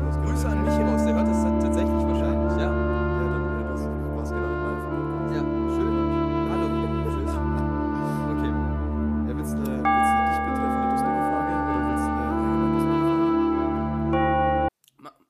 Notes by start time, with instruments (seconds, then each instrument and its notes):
Already playing: synth drone D2, tubular bells E4
0.03 duduk D4
0.67 tubular bells D4
1.24 duduk E4
2.46 duduk F4
4.28 duduk F4
4.90 duduk E4
7.36 duduk D4
9.85 tubular bells G4
10.45 duduk C4
11.06 duduk D4
12.31 duduk E4
14.13 tubular bells C4